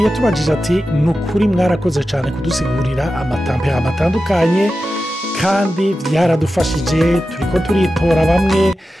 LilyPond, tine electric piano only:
\new Staff \with { instrumentName = "Tine electric piano" } { \time 4/4 \key b \mixolydian \tempo 4 = 110 <a cis' e' b'>8. <a cis' e' b'>16 r8 <a cis' e' b'>16 r16 <gis b dis' b'>16 r8 <gis b dis' b'>16 r4 | <fis b dis' b'>8. <fis b dis' b'>16 r8 <fis b dis' b'>16 r16 <gis cis' e' b'>16 r8 <gis cis' e' b'>16 r4 | <a cis' e' b'>8. <a cis' e' b'>16 r8 <a cis' e' b'>16 r16 <gis b dis' b'>16 r8 <gis b dis' b'>16 r4 | <fis b dis' b'>8. <fis b dis' b'>16 r8 <fis b dis' b'>16 r16 <gis cis' e' b'>16 r8 <gis cis' e' b'>16 r8 <gis cis' e' b'>16 r16 | }